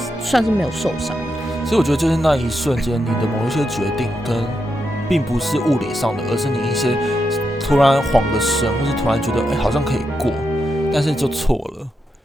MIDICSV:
0, 0, Header, 1, 14, 480
1, 0, Start_track
1, 0, Key_signature, 5, "minor"
1, 0, Tempo, 875912
1, 234, Time_signature, 3, 2, 24, 8
1, 1680, Tempo, 788436
1, 2640, Tempo, 763359
1, 5040, Tempo, 821918
1, 6798, End_track
2, 0, Start_track
2, 0, Title_t, "Flute"
2, 0, Program_c, 0, 73
2, 0, Note_on_c, 0, 74, 75
2, 114, Note_on_c, 0, 77, 81
2, 122, Note_off_c, 0, 74, 0
2, 232, Note_on_c, 0, 75, 84
2, 241, Note_off_c, 0, 77, 0
2, 1202, Note_off_c, 0, 75, 0
2, 1683, Note_on_c, 0, 80, 98
2, 2404, Note_on_c, 0, 71, 75
2, 2413, Note_off_c, 0, 80, 0
2, 2639, Note_off_c, 0, 71, 0
2, 2645, Note_on_c, 0, 73, 86
2, 2761, Note_on_c, 0, 76, 80
2, 2770, Note_off_c, 0, 73, 0
2, 2894, Note_on_c, 0, 75, 79
2, 2903, Note_off_c, 0, 76, 0
2, 3122, Note_on_c, 0, 76, 90
2, 3131, Note_off_c, 0, 75, 0
2, 3247, Note_on_c, 0, 80, 79
2, 3256, Note_off_c, 0, 76, 0
2, 3360, Note_on_c, 0, 78, 90
2, 3370, Note_off_c, 0, 80, 0
2, 3597, Note_on_c, 0, 80, 104
2, 3606, Note_off_c, 0, 78, 0
2, 4400, Note_off_c, 0, 80, 0
2, 4552, Note_on_c, 0, 82, 118
2, 5279, Note_on_c, 0, 73, 90
2, 5288, Note_off_c, 0, 82, 0
2, 5509, Note_on_c, 0, 77, 101
2, 5518, Note_off_c, 0, 73, 0
2, 5746, Note_on_c, 0, 80, 88
2, 5755, Note_off_c, 0, 77, 0
2, 5983, Note_off_c, 0, 80, 0
2, 5987, Note_on_c, 0, 79, 91
2, 6798, Note_off_c, 0, 79, 0
2, 6798, End_track
3, 0, Start_track
3, 0, Title_t, "Violin section"
3, 0, Program_c, 1, 48
3, 0, Note_on_c, 1, 86, 80
3, 111, Note_on_c, 1, 89, 90
3, 112, Note_off_c, 1, 86, 0
3, 225, Note_on_c, 1, 87, 94
3, 232, Note_off_c, 1, 89, 0
3, 1199, Note_off_c, 1, 87, 0
3, 1681, Note_on_c, 1, 75, 73
3, 3096, Note_off_c, 1, 75, 0
3, 3125, Note_on_c, 1, 76, 70
3, 3588, Note_off_c, 1, 76, 0
3, 3599, Note_on_c, 1, 76, 69
3, 3829, Note_on_c, 1, 75, 69
3, 3832, Note_off_c, 1, 76, 0
3, 4549, Note_off_c, 1, 75, 0
3, 4549, Note_on_c, 1, 73, 83
3, 5038, Note_off_c, 1, 73, 0
3, 5040, Note_on_c, 1, 78, 82
3, 5508, Note_on_c, 1, 77, 73
3, 5512, Note_off_c, 1, 78, 0
3, 5983, Note_on_c, 1, 75, 71
3, 5984, Note_off_c, 1, 77, 0
3, 6798, Note_off_c, 1, 75, 0
3, 6798, End_track
4, 0, Start_track
4, 0, Title_t, "Cor anglais"
4, 0, Program_c, 2, 69
4, 234, Note_on_c, 2, 71, 67
4, 1208, Note_on_c, 2, 70, 60
4, 1216, Note_off_c, 2, 71, 0
4, 1496, Note_off_c, 2, 70, 0
4, 1684, Note_on_c, 2, 71, 69
4, 1861, Note_off_c, 2, 71, 0
4, 3116, Note_on_c, 2, 71, 68
4, 3288, Note_off_c, 2, 71, 0
4, 4558, Note_on_c, 2, 70, 85
4, 4730, Note_off_c, 2, 70, 0
4, 5515, Note_on_c, 2, 71, 86
4, 5687, Note_off_c, 2, 71, 0
4, 5992, Note_on_c, 2, 70, 64
4, 6167, Note_off_c, 2, 70, 0
4, 6798, End_track
5, 0, Start_track
5, 0, Title_t, "Violin section"
5, 0, Program_c, 3, 48
5, 0, Note_on_c, 3, 68, 91
5, 0, Note_on_c, 3, 74, 86
5, 212, Note_off_c, 3, 68, 0
5, 212, Note_off_c, 3, 74, 0
5, 232, Note_on_c, 3, 75, 68
5, 233, Note_on_c, 3, 68, 72
5, 1183, Note_off_c, 3, 68, 0
5, 1183, Note_off_c, 3, 75, 0
5, 1206, Note_on_c, 3, 75, 63
5, 1209, Note_on_c, 3, 67, 69
5, 1559, Note_off_c, 3, 75, 0
5, 1568, Note_off_c, 3, 67, 0
5, 1682, Note_on_c, 3, 71, 80
5, 1909, Note_off_c, 3, 71, 0
5, 1922, Note_on_c, 3, 70, 69
5, 2160, Note_off_c, 3, 70, 0
5, 2164, Note_on_c, 3, 71, 69
5, 2638, Note_off_c, 3, 71, 0
5, 2642, Note_on_c, 3, 73, 69
5, 3121, Note_off_c, 3, 73, 0
5, 3121, Note_on_c, 3, 71, 73
5, 3579, Note_off_c, 3, 71, 0
5, 3586, Note_on_c, 3, 71, 76
5, 4059, Note_off_c, 3, 71, 0
5, 4070, Note_on_c, 3, 73, 87
5, 4310, Note_off_c, 3, 73, 0
5, 4316, Note_on_c, 3, 71, 86
5, 4550, Note_off_c, 3, 71, 0
5, 4556, Note_on_c, 3, 73, 83
5, 5032, Note_off_c, 3, 73, 0
5, 5047, Note_on_c, 3, 73, 87
5, 5506, Note_off_c, 3, 73, 0
5, 5518, Note_on_c, 3, 71, 82
5, 5988, Note_on_c, 3, 70, 67
5, 5989, Note_off_c, 3, 71, 0
5, 6798, Note_off_c, 3, 70, 0
5, 6798, End_track
6, 0, Start_track
6, 0, Title_t, "French horn section"
6, 0, Program_c, 4, 60
6, 7, Note_on_c, 4, 62, 69
6, 119, Note_off_c, 4, 62, 0
6, 119, Note_on_c, 4, 65, 72
6, 234, Note_off_c, 4, 65, 0
6, 244, Note_on_c, 4, 63, 82
6, 1208, Note_off_c, 4, 63, 0
6, 1674, Note_on_c, 4, 68, 102
6, 2376, Note_off_c, 4, 68, 0
6, 2409, Note_on_c, 4, 59, 83
6, 2642, Note_off_c, 4, 59, 0
6, 2644, Note_on_c, 4, 61, 84
6, 2755, Note_on_c, 4, 64, 83
6, 2763, Note_off_c, 4, 61, 0
6, 2878, Note_off_c, 4, 64, 0
6, 2887, Note_on_c, 4, 63, 94
6, 3116, Note_on_c, 4, 64, 100
6, 3123, Note_off_c, 4, 63, 0
6, 3234, Note_off_c, 4, 64, 0
6, 3239, Note_on_c, 4, 68, 97
6, 3357, Note_off_c, 4, 68, 0
6, 3357, Note_on_c, 4, 66, 105
6, 3593, Note_on_c, 4, 68, 121
6, 3595, Note_off_c, 4, 66, 0
6, 4542, Note_on_c, 4, 70, 126
6, 4551, Note_off_c, 4, 68, 0
6, 5172, Note_off_c, 4, 70, 0
6, 5271, Note_on_c, 4, 61, 104
6, 5506, Note_off_c, 4, 61, 0
6, 5516, Note_on_c, 4, 65, 109
6, 5744, Note_on_c, 4, 68, 100
6, 5751, Note_off_c, 4, 65, 0
6, 5984, Note_off_c, 4, 68, 0
6, 5985, Note_on_c, 4, 67, 95
6, 6798, Note_off_c, 4, 67, 0
6, 6798, End_track
7, 0, Start_track
7, 0, Title_t, "Clarinet"
7, 0, Program_c, 5, 71
7, 0, Note_on_c, 5, 62, 78
7, 213, Note_off_c, 5, 62, 0
7, 230, Note_on_c, 5, 63, 62
7, 1470, Note_off_c, 5, 63, 0
7, 1679, Note_on_c, 5, 68, 103
7, 2404, Note_on_c, 5, 59, 80
7, 2413, Note_off_c, 5, 68, 0
7, 2631, Note_on_c, 5, 61, 75
7, 2640, Note_off_c, 5, 59, 0
7, 2758, Note_on_c, 5, 64, 76
7, 2768, Note_off_c, 5, 61, 0
7, 2878, Note_on_c, 5, 63, 73
7, 2888, Note_off_c, 5, 64, 0
7, 3113, Note_off_c, 5, 63, 0
7, 3117, Note_on_c, 5, 64, 86
7, 3230, Note_on_c, 5, 68, 86
7, 3240, Note_off_c, 5, 64, 0
7, 3357, Note_on_c, 5, 66, 82
7, 3366, Note_off_c, 5, 68, 0
7, 3592, Note_on_c, 5, 68, 102
7, 3601, Note_off_c, 5, 66, 0
7, 4553, Note_on_c, 5, 70, 114
7, 4562, Note_off_c, 5, 68, 0
7, 5274, Note_off_c, 5, 70, 0
7, 5280, Note_on_c, 5, 61, 88
7, 5514, Note_on_c, 5, 65, 93
7, 5522, Note_off_c, 5, 61, 0
7, 5755, Note_on_c, 5, 68, 81
7, 5764, Note_off_c, 5, 65, 0
7, 5984, Note_off_c, 5, 68, 0
7, 5987, Note_on_c, 5, 67, 83
7, 6798, Note_off_c, 5, 67, 0
7, 6798, End_track
8, 0, Start_track
8, 0, Title_t, "Viola section"
8, 0, Program_c, 6, 48
8, 0, Note_on_c, 6, 58, 82
8, 0, Note_on_c, 6, 65, 91
8, 209, Note_off_c, 6, 65, 0
8, 211, Note_off_c, 6, 58, 0
8, 236, Note_on_c, 6, 59, 68
8, 236, Note_on_c, 6, 63, 72
8, 1185, Note_off_c, 6, 63, 0
8, 1202, Note_on_c, 6, 58, 69
8, 1203, Note_on_c, 6, 63, 65
8, 1205, Note_off_c, 6, 59, 0
8, 1558, Note_off_c, 6, 63, 0
8, 1564, Note_off_c, 6, 58, 0
8, 1680, Note_on_c, 6, 59, 66
8, 2142, Note_off_c, 6, 59, 0
8, 2166, Note_on_c, 6, 56, 69
8, 3107, Note_off_c, 6, 56, 0
8, 3115, Note_on_c, 6, 56, 70
8, 3583, Note_off_c, 6, 56, 0
8, 3585, Note_on_c, 6, 59, 81
8, 4544, Note_on_c, 6, 58, 90
8, 4547, Note_off_c, 6, 59, 0
8, 4785, Note_off_c, 6, 58, 0
8, 4796, Note_on_c, 6, 56, 99
8, 5041, Note_off_c, 6, 56, 0
8, 5044, Note_on_c, 6, 54, 89
8, 5273, Note_on_c, 6, 52, 88
8, 5276, Note_off_c, 6, 54, 0
8, 5512, Note_off_c, 6, 52, 0
8, 5513, Note_on_c, 6, 56, 74
8, 5982, Note_on_c, 6, 58, 69
8, 5986, Note_off_c, 6, 56, 0
8, 6798, Note_off_c, 6, 58, 0
8, 6798, End_track
9, 0, Start_track
9, 0, Title_t, "Trombone section"
9, 0, Program_c, 7, 61
9, 1678, Note_on_c, 7, 51, 69
9, 1678, Note_on_c, 7, 59, 76
9, 3094, Note_off_c, 7, 51, 0
9, 3094, Note_off_c, 7, 59, 0
9, 3123, Note_on_c, 7, 59, 68
9, 3125, Note_on_c, 7, 52, 72
9, 3585, Note_off_c, 7, 59, 0
9, 3587, Note_off_c, 7, 52, 0
9, 3592, Note_on_c, 7, 59, 83
9, 3594, Note_on_c, 7, 52, 81
9, 4532, Note_off_c, 7, 59, 0
9, 4533, Note_off_c, 7, 52, 0
9, 4556, Note_on_c, 7, 52, 93
9, 4558, Note_on_c, 7, 58, 91
9, 5495, Note_off_c, 7, 52, 0
9, 5496, Note_off_c, 7, 58, 0
9, 5520, Note_on_c, 7, 59, 79
9, 5521, Note_on_c, 7, 50, 81
9, 5887, Note_off_c, 7, 50, 0
9, 5887, Note_off_c, 7, 59, 0
9, 5986, Note_on_c, 7, 51, 71
9, 5990, Note_on_c, 7, 58, 69
9, 6798, Note_off_c, 7, 51, 0
9, 6798, Note_off_c, 7, 58, 0
9, 6798, End_track
10, 0, Start_track
10, 0, Title_t, "Bassoon"
10, 0, Program_c, 8, 70
10, 0, Note_on_c, 8, 56, 97
10, 1014, Note_off_c, 8, 56, 0
10, 1207, Note_on_c, 8, 55, 59
10, 1476, Note_off_c, 8, 55, 0
10, 1687, Note_on_c, 8, 51, 79
10, 1863, Note_off_c, 8, 51, 0
10, 3117, Note_on_c, 8, 52, 76
10, 3288, Note_off_c, 8, 52, 0
10, 4559, Note_on_c, 8, 52, 86
10, 4731, Note_off_c, 8, 52, 0
10, 5517, Note_on_c, 8, 56, 72
10, 5688, Note_off_c, 8, 56, 0
10, 5986, Note_on_c, 8, 51, 74
10, 6164, Note_off_c, 8, 51, 0
10, 6798, End_track
11, 0, Start_track
11, 0, Title_t, "Timpani"
11, 0, Program_c, 10, 47
11, 1207, Note_on_c, 10, 51, 41
11, 1243, Note_off_c, 10, 51, 0
11, 1250, Note_on_c, 10, 51, 41
11, 1292, Note_off_c, 10, 51, 0
11, 1297, Note_on_c, 10, 51, 48
11, 1335, Note_off_c, 10, 51, 0
11, 1342, Note_on_c, 10, 51, 48
11, 1383, Note_off_c, 10, 51, 0
11, 1389, Note_on_c, 10, 51, 53
11, 1428, Note_off_c, 10, 51, 0
11, 1435, Note_on_c, 10, 51, 60
11, 1468, Note_off_c, 10, 51, 0
11, 1474, Note_on_c, 10, 51, 76
11, 1512, Note_off_c, 10, 51, 0
11, 1519, Note_on_c, 10, 51, 76
11, 1555, Note_off_c, 10, 51, 0
11, 1561, Note_on_c, 10, 51, 90
11, 1596, Note_off_c, 10, 51, 0
11, 1603, Note_on_c, 10, 51, 97
11, 1645, Note_off_c, 10, 51, 0
11, 1678, Note_on_c, 10, 44, 97
11, 2378, Note_off_c, 10, 44, 0
11, 5981, Note_on_c, 10, 51, 82
11, 6693, Note_off_c, 10, 51, 0
11, 6798, End_track
12, 0, Start_track
12, 0, Title_t, "Cello section"
12, 0, Program_c, 11, 48
12, 0, Note_on_c, 11, 46, 79
12, 212, Note_off_c, 11, 46, 0
12, 234, Note_on_c, 11, 39, 67
12, 1543, Note_off_c, 11, 39, 0
12, 1683, Note_on_c, 11, 44, 73
12, 3097, Note_off_c, 11, 44, 0
12, 3116, Note_on_c, 11, 44, 70
12, 4525, Note_off_c, 11, 44, 0
12, 4553, Note_on_c, 11, 37, 90
12, 5494, Note_off_c, 11, 37, 0
12, 5514, Note_on_c, 11, 38, 81
12, 5977, Note_off_c, 11, 38, 0
12, 5986, Note_on_c, 11, 39, 69
12, 6424, Note_off_c, 11, 39, 0
12, 6476, Note_on_c, 11, 39, 59
12, 6703, Note_off_c, 11, 39, 0
12, 6718, Note_on_c, 11, 40, 54
12, 6798, Note_off_c, 11, 40, 0
12, 6798, End_track
13, 0, Start_track
13, 0, Title_t, "Double bass section"
13, 0, Program_c, 12, 48
13, 0, Note_on_c, 12, 34, 85
13, 211, Note_off_c, 12, 34, 0
13, 237, Note_on_c, 12, 39, 73
13, 1545, Note_off_c, 12, 39, 0
13, 1681, Note_on_c, 12, 32, 80
13, 3096, Note_off_c, 12, 32, 0
13, 3122, Note_on_c, 12, 32, 74
13, 4528, Note_off_c, 12, 32, 0
13, 4553, Note_on_c, 12, 37, 90
13, 5494, Note_off_c, 12, 37, 0
13, 5510, Note_on_c, 12, 38, 75
13, 5976, Note_off_c, 12, 38, 0
13, 5986, Note_on_c, 12, 39, 73
13, 6798, Note_off_c, 12, 39, 0
13, 6798, End_track
14, 0, Start_track
14, 0, Title_t, "Tam-tam"
14, 1681, Note_on_c, 9, 52, 56
14, 1742, Note_off_c, 9, 52, 0
14, 6798, End_track
0, 0, End_of_file